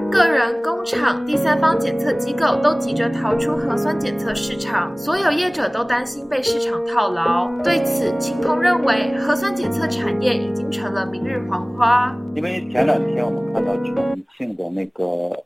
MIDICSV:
0, 0, Header, 1, 2, 480
1, 0, Start_track
1, 0, Tempo, 789474
1, 88, Time_signature, 4, 2, 24, 8
1, 8604, End_track
2, 0, Start_track
2, 0, Title_t, "Felt piano"
2, 0, Program_c, 0, 0
2, 0, Control_c, 0, 64, 127
2, 0, Note_on_c, 0, 56, 84
2, 0, Note_on_c, 0, 63, 77
2, 0, Note_on_c, 0, 66, 74
2, 0, Note_on_c, 0, 70, 70
2, 0, Note_on_c, 0, 71, 80
2, 64, Note_off_c, 0, 71, 0
2, 90, Note_off_c, 0, 70, 0
2, 90, Note_on_c, 0, 70, 105
2, 97, Control_c, 0, 64, 0
2, 98, Note_off_c, 0, 66, 0
2, 101, Note_off_c, 0, 63, 0
2, 102, Note_off_c, 0, 56, 0
2, 102, Note_on_c, 0, 58, 74
2, 208, Control_c, 0, 64, 127
2, 545, Note_off_c, 0, 70, 0
2, 551, Note_off_c, 0, 58, 0
2, 564, Note_on_c, 0, 71, 89
2, 576, Note_on_c, 0, 59, 73
2, 795, Note_off_c, 0, 59, 0
2, 807, Note_on_c, 0, 73, 104
2, 810, Note_on_c, 0, 49, 55
2, 813, Note_off_c, 0, 71, 0
2, 816, Note_on_c, 0, 52, 49
2, 818, Note_on_c, 0, 56, 61
2, 820, Note_on_c, 0, 61, 82
2, 1031, Note_off_c, 0, 73, 0
2, 1038, Note_off_c, 0, 61, 0
2, 1045, Note_on_c, 0, 70, 86
2, 1058, Note_on_c, 0, 58, 76
2, 1270, Note_off_c, 0, 70, 0
2, 1276, Note_off_c, 0, 58, 0
2, 1286, Note_on_c, 0, 71, 89
2, 1300, Note_on_c, 0, 59, 64
2, 1341, Note_off_c, 0, 71, 0
2, 1353, Note_off_c, 0, 59, 0
2, 1505, Note_off_c, 0, 49, 0
2, 1508, Note_off_c, 0, 52, 0
2, 1509, Note_off_c, 0, 56, 0
2, 1529, Note_on_c, 0, 73, 106
2, 1543, Note_on_c, 0, 61, 71
2, 1770, Note_on_c, 0, 49, 50
2, 1774, Note_on_c, 0, 52, 42
2, 1776, Note_on_c, 0, 58, 51
2, 1985, Note_off_c, 0, 49, 0
2, 1988, Note_off_c, 0, 52, 0
2, 1988, Note_off_c, 0, 58, 0
2, 1991, Note_off_c, 0, 61, 0
2, 2008, Note_on_c, 0, 70, 100
2, 2009, Note_on_c, 0, 49, 58
2, 2015, Note_on_c, 0, 52, 48
2, 2016, Note_on_c, 0, 58, 74
2, 2023, Note_off_c, 0, 73, 0
2, 2237, Note_off_c, 0, 58, 0
2, 2250, Note_on_c, 0, 68, 98
2, 2255, Note_off_c, 0, 70, 0
2, 2258, Note_on_c, 0, 56, 62
2, 2704, Note_off_c, 0, 49, 0
2, 2707, Note_off_c, 0, 52, 0
2, 3185, Note_off_c, 0, 68, 0
2, 3189, Note_off_c, 0, 56, 0
2, 3927, Note_on_c, 0, 70, 92
2, 3937, Control_c, 0, 64, 0
2, 3938, Note_on_c, 0, 58, 72
2, 4029, Control_c, 0, 64, 127
2, 4383, Note_off_c, 0, 70, 0
2, 4389, Note_off_c, 0, 58, 0
2, 4412, Note_on_c, 0, 71, 89
2, 4424, Note_on_c, 0, 59, 77
2, 4612, Note_off_c, 0, 59, 0
2, 4616, Note_on_c, 0, 75, 75
2, 4627, Note_off_c, 0, 71, 0
2, 4647, Note_off_c, 0, 75, 0
2, 4654, Note_on_c, 0, 73, 105
2, 4655, Note_on_c, 0, 51, 58
2, 4658, Note_on_c, 0, 54, 56
2, 4662, Note_on_c, 0, 61, 85
2, 4874, Note_off_c, 0, 73, 0
2, 4891, Note_on_c, 0, 70, 88
2, 4902, Note_on_c, 0, 58, 78
2, 4999, Note_off_c, 0, 51, 0
2, 5001, Note_off_c, 0, 54, 0
2, 5003, Note_off_c, 0, 61, 0
2, 5090, Note_off_c, 0, 70, 0
2, 5092, Note_off_c, 0, 58, 0
2, 5099, Note_on_c, 0, 70, 67
2, 5129, Note_off_c, 0, 70, 0
2, 5138, Note_on_c, 0, 71, 85
2, 5146, Note_on_c, 0, 59, 73
2, 5361, Note_off_c, 0, 59, 0
2, 5369, Note_on_c, 0, 73, 100
2, 5380, Note_off_c, 0, 71, 0
2, 5381, Note_on_c, 0, 61, 79
2, 5830, Note_off_c, 0, 61, 0
2, 5854, Note_on_c, 0, 44, 58
2, 5854, Note_on_c, 0, 70, 90
2, 5857, Control_c, 0, 64, 0
2, 5857, Note_on_c, 0, 54, 50
2, 5861, Note_on_c, 0, 59, 61
2, 5863, Note_off_c, 0, 73, 0
2, 5863, Note_on_c, 0, 58, 77
2, 5961, Control_c, 0, 64, 127
2, 6080, Note_off_c, 0, 58, 0
2, 6094, Note_on_c, 0, 68, 84
2, 6098, Note_off_c, 0, 70, 0
2, 6102, Note_on_c, 0, 56, 63
2, 6199, Note_off_c, 0, 44, 0
2, 6200, Note_off_c, 0, 54, 0
2, 6202, Note_off_c, 0, 59, 0
2, 6816, Note_on_c, 0, 44, 45
2, 6819, Note_on_c, 0, 54, 43
2, 6820, Note_on_c, 0, 59, 53
2, 7027, Note_off_c, 0, 68, 0
2, 7029, Note_off_c, 0, 44, 0
2, 7030, Note_off_c, 0, 54, 0
2, 7031, Note_off_c, 0, 56, 0
2, 7031, Note_off_c, 0, 59, 0
2, 7770, Note_on_c, 0, 70, 100
2, 7771, Note_on_c, 0, 49, 60
2, 7776, Note_on_c, 0, 52, 51
2, 7777, Control_c, 0, 64, 0
2, 7777, Note_on_c, 0, 56, 59
2, 7781, Note_on_c, 0, 58, 74
2, 7886, Control_c, 0, 64, 127
2, 8230, Note_off_c, 0, 58, 0
2, 8250, Note_on_c, 0, 71, 92
2, 8257, Note_on_c, 0, 59, 70
2, 8263, Note_off_c, 0, 70, 0
2, 8465, Note_off_c, 0, 49, 0
2, 8468, Note_off_c, 0, 52, 0
2, 8468, Note_off_c, 0, 56, 0
2, 8476, Note_off_c, 0, 59, 0
2, 8490, Note_on_c, 0, 73, 106
2, 8495, Note_on_c, 0, 61, 80
2, 8496, Note_off_c, 0, 71, 0
2, 8544, Note_off_c, 0, 73, 0
2, 8549, Note_off_c, 0, 61, 0
2, 8604, End_track
0, 0, End_of_file